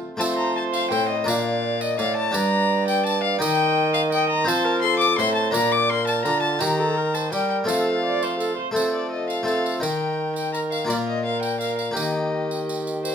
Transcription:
Already playing: harpsichord A3 C4
0.17 harpsichord F3 A3 C4, bassoon F3, viola C5, violin A5, tambourine
0.37 violin A#5
0.57 violin A5
0.74 violin F5, tambourine
0.91 harpsichord A2, bassoon A2, violin G5, tambourine
1.09 violin D#5
1.24 harpsichord A#2 D4 A#4, bassoon A#2, viola D5, violin F5, tambourine
1.81 violin D#5, tambourine
1.97 bassoon A2, harpsichord A2, viola D5, violin F5, tambourine
2.17 violin A5
2.31 harpsichord G2 D4 G4, bassoon G2, viola D5, violin A#5, tambourine
2.88 violin G5, tambourine
3.06 violin A5, tambourine
3.24 violin F5
3.39 bassoon D#3, harpsichord D#3 D#4 G4, viola D#5, violin G5, tambourine
3.94 violin F5, tambourine
4.11 viola D#5, violin G5, tambourine
4.30 violin A#5
4.44 harpsichord F3 C4 C5, bassoon F3, viola C5, violin A5, tambourine
4.64 viola A#4
4.82 viola A4, violin C6
5.00 violin D6, tambourine
5.18 harpsichord A2, bassoon A2, viola C5, violin C6, tambourine
5.35 violin A5
5.51 harpsichord A#2 D4 A#4, bassoon A#2, viola D5, violin A#5, tambourine
5.72 violin D6
5.89 viola A#4, violin C6
6.07 violin A5, tambourine
6.25 bassoon D3, harpsichord D3, viola F4, violin A#5, tambourine
6.42 violin A5
6.59 bassoon D#3, harpsichord D#3 D#4 A#4, viola G4, violin A#5, tambourine
6.79 viola A4
6.97 viola A#4
7.15 viola C5, violin A5, tambourine
7.32 harpsichord G3, bassoon G3, viola A#4, violin G5, tambourine
7.50 violin G5
7.64 bassoon F3, harpsichord F3 A3 C4 A4, violin F5
7.68 viola A4, tambourine
8.04 viola D5
8.22 viola C5, tambourine
8.39 viola A4, tambourine
8.57 viola C5
8.71 harpsichord F3 A3 C4 A4, viola A4
8.76 bassoon F3, violin C5, tambourine
8.94 violin D5
9.12 violin D#5
9.30 violin F5, tambourine
9.43 harpsichord A3 C4 A4, viola A4, violin F5
9.48 tambourine
9.66 tambourine
9.80 harpsichord D#3 D#4 A#4, bassoon D#3, viola A#4, violin G5, tambourine
10.36 violin G5, tambourine
10.53 viola A#4, violin A#5, tambourine
10.72 violin F5, tambourine
10.85 harpsichord A#2 A#3 F4 A#4
10.89 bassoon A#2, viola A#4, violin D5, tambourine
11.07 violin D#5
11.26 viola A#4, violin F5
11.43 violin G5, tambourine
11.61 viola A#4, violin F5, tambourine
11.78 violin F5, tambourine
11.91 harpsichord A#3 G4 A#4
11.96 harpsichord D#3, bassoon D#3, viola G4, violin D#5, tambourine
12.51 tambourine
12.69 tambourine
12.87 tambourine
13.03 violin C5, tambourine

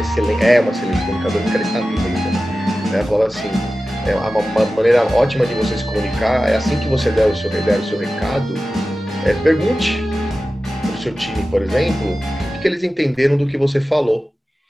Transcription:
Already playing: fingered electric bass D#2, overdriven electric guitar D#3 A#3, lead electric guitar A#5
0.22 overdriven electric guitar D#3 A#3, snare, ride
0.40 fingered electric bass A#2, overdriven electric guitar D#3 C4, snare, ride
0.74 overdriven electric guitar D#3 C4, snare, ride
0.92 overdriven electric guitar F2 C3, fingered electric bass F2, lead electric guitar G#5, kick, snare
1.12 lead electric guitar C#6
1.26 overdriven electric guitar F2 C3, lead electric guitar F5, snare
1.44 overdriven electric guitar F2 D3, fingered electric bass A2, lead electric guitar G#5, snare
1.63 lead electric guitar G#5, snare
1.78 overdriven electric guitar F2 D3, lead electric guitar C#6
1.97 fingered electric bass F2, overdriven electric guitar F2 C3, lead electric guitar F5, kick, snare
2.15 lead electric guitar G#5, snare
2.31 overdriven electric guitar F2 C3, lead electric guitar A5, snare
2.48 overdriven electric guitar F2 D3, fingered electric bass G2
2.67 snare
2.83 overdriven electric guitar F2 D3, snare
3.01 fingered electric bass A#1, kick, snare, closed hi-hat
3.34 overdriven electric guitar A#2 G#3 C4 D4, lead electric guitar F5, snare, closed hi-hat
3.53 fingered electric bass C2, snare, closed hi-hat
3.87 overdriven electric guitar A#2 G#3 C4 D4, snare, closed hi-hat
4.05 fingered electric bass A#1, lead electric guitar C#5, kick, snare, closed hi-hat
4.39 overdriven electric guitar A#2 G#3 C4 D4, snare, closed hi-hat
4.57 fingered electric bass G#1, lead electric guitar D5, snare, closed hi-hat
4.84 lead electric guitar C5
4.91 overdriven electric guitar A#2 G#3 C4 D4, lead electric guitar C#5, snare, closed hi-hat
5.09 fingered electric bass A#1, kick, snare, closed hi-hat
5.43 overdriven electric guitar A#2 G#3 C4 D4, lead electric guitar D5, snare, closed hi-hat
5.61 fingered electric bass C2, snare, closed hi-hat
5.95 overdriven electric guitar A#2 G#3 C4 D4, snare, closed hi-hat
6.13 fingered electric bass D2, lead electric guitar A#4, kick, snare, closed hi-hat
6.47 overdriven electric guitar A#2 G#3 C4 D4, snare, closed hi-hat
6.65 fingered electric bass D#2, lead electric guitar D5, snare, closed hi-hat
6.99 overdriven electric guitar A#2 G#3 C4 D4, lead electric guitar C#5, snare, closed hi-hat
7.17 fingered electric bass F2, lead electric guitar D5, kick, snare, closed hi-hat
7.51 overdriven electric guitar A#2 G#3 C4 D4, snare, closed hi-hat
7.69 fingered electric bass G#2, snare, closed hi-hat
8.04 overdriven electric guitar A#2 G#3 C4 D4, snare, closed hi-hat
8.22 fingered electric bass A#2, lead electric guitar A#4, kick, snare, closed hi-hat
8.56 overdriven electric guitar A#2 G#3 C4 D4, snare, closed hi-hat
8.74 fingered electric bass G2, snare, closed hi-hat
9.08 overdriven electric guitar A#2 G#3 C4 D4, lead electric guitar A#4, snare, closed hi-hat
9.26 fingered electric bass F2, lead electric guitar G#4, kick, snare, closed hi-hat
9.60 overdriven electric guitar A#2 G#3 C4 D4, snare, closed hi-hat
9.78 fingered electric bass D2, snare, closed hi-hat
10.12 overdriven electric guitar A#2 G#3 C4 D4, snare, closed hi-hat
10.31 fingered electric bass C2, kick, snare, closed hi-hat
10.64 overdriven electric guitar A#2 G#3 C4 D4, snare, closed hi-hat
10.83 fingered electric bass A#1, snare, closed hi-hat
11.17 overdriven electric guitar A#2 G#3 C4 D4, snare, closed hi-hat
11.35 fingered electric bass D#2, kick, snare, closed hi-hat
11.69 overdriven electric guitar D#3 G3 C#4 F4, lead electric guitar F5, snare, closed hi-hat
11.87 fingered electric bass C#2, snare, closed hi-hat
12.22 overdriven electric guitar D#3 G3 C#4 F4, snare, closed hi-hat
12.40 fingered electric bass A#1, lead electric guitar C#5, kick, snare, closed hi-hat

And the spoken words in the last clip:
excelente, é uma excelente comunicadora porque ela está viva ainda, né? Ela falava assim, é uma maneira ótima de você se comunicar é assim que você der o seu, der o seu recado, é, pergunte para o seu time, por exemplo, o que, que eles entenderam do que você falou.